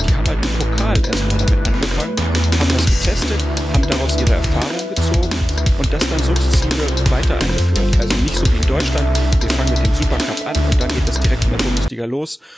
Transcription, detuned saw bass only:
0.08 0.59 A1 loud
0.61 0.94 A1 loud
1.13 1.74 G1 loud
1.74 1.99 F#1 loud
2.17 2.86 E2 loud
2.87 3.21 E1 loud
3.22 4.60 D2 loud
4.97 5.47 E2 loud
5.49 5.65 D2 loud
5.66 6.00 F1 loud
6.01 7.39 C2 loud
8.28 8.44 F1 loud
8.45 8.79 D2 loud
8.80 10.18 C2 loud
10.55 11.06 D2 loud
11.07 11.23 C2 loud
11.24 11.58 A1 loud
11.59 11.88 G1 medium

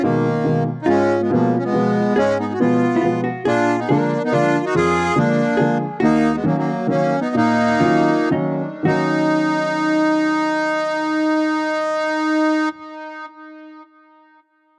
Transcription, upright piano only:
0.03 0.25 B2 medium
0.03 0.26 D#3 medium
0.03 0.26 G#3 medium
0.03 0.26 A#3 medium
0.44 0.67 B2 medium
0.44 0.67 D#3 medium
0.44 0.68 G#3 soft
0.44 0.68 A#3 medium
0.87 1.20 G#2 medium
1.30 1.53 B2 medium
1.30 1.54 F3 medium
1.30 1.54 G#3 medium
1.30 1.54 B3 medium
1.73 1.95 B2 medium
1.73 1.96 F3 medium
1.73 1.96 G#3 soft
1.73 1.97 B3 medium
2.18 2.49 G#2 medium
2.60 2.82 B2 medium
2.60 2.82 F3 medium
2.60 2.82 G#3 medium
2.60 2.83 B3 medium
3.02 3.25 B2 medium
3.02 3.25 F3 soft
3.02 3.26 G#3 soft
3.02 3.26 B3 medium
3.46 3.78 A#2 medium
3.90 4.11 D3 medium
3.90 4.12 F3 medium
3.90 4.12 G#3 medium
3.90 4.12 A#3 medium
4.32 4.54 D3 medium
4.32 4.54 F3 medium
4.32 4.54 G#3 soft
4.32 4.55 A#3 medium
4.75 5.06 F2 medium
5.16 5.38 D3 medium
5.16 5.38 F3 medium
5.16 5.39 G#3 medium
5.16 5.39 A#3 medium
5.59 5.81 D3 medium
5.59 5.82 F3 medium
5.59 5.82 G#3 soft
5.59 5.82 A#3 medium
6.02 6.34 D#2 medium
6.43 6.67 D#3 medium
6.43 6.67 F#3 medium
6.43 6.67 A#3 medium
6.43 6.68 C#4 medium
6.87 7.11 D#3 soft
6.87 7.11 F#3 medium
6.87 7.12 A#3 soft
6.87 7.12 C#4 medium
7.35 7.70 A#2 medium
7.80 8.07 D#3 medium
7.80 8.07 F#3 medium
7.80 8.07 A#3 medium
7.80 8.07 C#4 medium
8.30 8.59 D#3 medium
8.30 8.59 F#3 medium
8.30 8.60 A#3 medium
8.30 8.60 C#4 medium
8.83 12.65 D#3 medium
8.83 12.67 F#3 medium
8.88 12.70 A#3 medium
8.88 12.73 C#4 medium

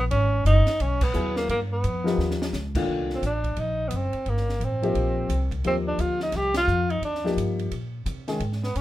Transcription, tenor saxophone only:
0.11 0.43 C#4 medium
0.46 0.83 D#4 medium
0.81 1.04 C#4 medium
1.03 1.36 B3 medium
1.37 1.49 A#3 medium
1.50 1.60 A#3 medium
1.72 2.37 B3 medium
3.15 3.24 C4 medium
3.26 3.61 D4 medium
3.59 3.89 D#4 medium
3.88 3.97 B3 medium
3.96 4.30 C4 medium
4.29 4.65 A#3 medium
4.64 5.53 C4 medium
5.67 5.76 C4 medium
5.88 6.02 D4 medium
6.01 6.21 F4 medium
6.23 6.37 D#4 medium
6.36 6.56 G4 medium
6.57 6.92 F4 loud
6.91 7.03 D#4 medium
7.05 7.36 D4 medium
8.64 8.78 B3 medium
8.76 8.81 C#4 medium

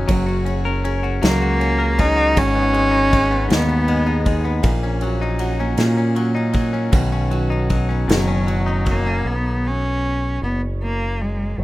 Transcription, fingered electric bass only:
0.09 1.19 F#1 medium
1.23 2.33 C#2 medium
2.37 3.47 G#1 medium
3.51 4.60 D#2 medium
4.64 5.74 A#1 medium
5.78 6.89 A#2 medium
6.93 8.05 B1 loud
8.09 9.22 F#1 medium
9.25 10.38 B1 medium
10.42 11.54 F#1 medium
11.58 11.63 F#1 medium

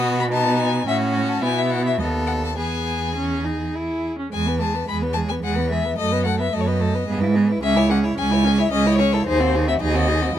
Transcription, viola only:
0.00 0.31 B3 loud
0.33 0.86 B3 loud
0.87 1.44 C#4 loud
1.43 1.99 B3 medium
2.00 2.56 B3 medium
2.57 3.09 B3 medium
3.16 3.46 C#4 medium
3.45 3.76 D#4 medium
3.75 4.18 E4 medium
4.19 4.32 C#4 medium
4.33 4.48 G#3 medium
4.47 4.63 B3 medium
4.61 4.76 G#3 medium
4.74 4.87 B3 medium
4.88 5.04 G#3 medium
5.02 5.18 B3 medium
5.16 5.33 G#3 medium
5.31 5.43 B3 medium
5.44 5.59 G#3 medium
5.58 5.72 B3 medium
5.71 5.86 G#3 medium
5.84 5.98 B3 medium
5.99 6.14 A3 medium
6.13 6.27 B3 medium
6.25 6.40 A3 medium
6.39 6.52 B3 medium
6.52 6.68 A3 medium
6.66 6.82 B3 medium
6.80 6.96 A3 medium
6.94 7.08 B3 medium
7.09 7.23 B3 medium
7.21 7.37 E4 medium
7.36 7.53 B3 medium
7.51 7.63 E4 medium
7.63 7.77 C#4 medium
7.76 7.92 E4 medium
7.91 8.06 C#4 medium
8.04 8.17 E4 medium
8.18 8.33 C#4 medium
8.31 8.46 E4 medium
8.45 8.60 C#4 medium
8.59 8.71 E4 medium
8.72 8.88 C#4 medium
8.86 9.01 E4 medium
9.00 9.15 C#4 medium
9.14 9.26 E4 medium
9.27 9.42 D#4 medium
9.40 9.57 C4 medium
9.55 9.69 D#4 medium
9.68 9.81 C4 medium
9.81 9.96 D#4 medium
9.95 10.11 C4 medium
10.09 10.24 D#4 medium
10.22 10.35 C4 medium
10.35 10.39 E4 medium

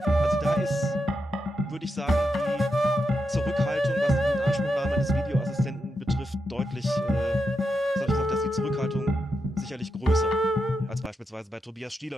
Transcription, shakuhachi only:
0.01 0.43 D5 medium
0.01 0.06 F#5 medium
0.44 0.58 D5 medium
0.57 1.07 C#5 medium
2.08 2.35 D5 loud
2.34 2.41 C#5 medium
2.40 2.46 D5 medium
2.45 2.58 C#5 medium
2.58 2.70 C#5 medium
2.71 3.02 D5 medium
3.02 3.10 D5 medium
3.09 5.60 C#5 medium
6.85 7.02 D5 medium
7.02 7.11 D5 medium
7.10 7.58 C#5 medium
7.58 8.05 C#5 medium
8.09 8.60 A4 medium
8.58 9.08 G#4 medium
10.06 10.76 A4 medium

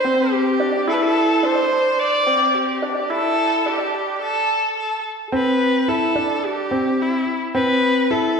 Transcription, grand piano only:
0.04 0.54 C4 medium
0.60 0.85 D4 medium
0.87 1.38 E4 loud
1.43 1.93 D4 medium
2.27 2.77 C4 medium
2.82 3.07 D4 medium
3.10 3.60 E4 loud
3.66 4.16 D4 medium
5.32 5.82 C4 medium
5.88 6.13 E4 medium
6.16 6.66 D4 medium
6.71 7.21 C4 medium
7.55 8.05 C4 medium
8.11 8.35 E4 medium

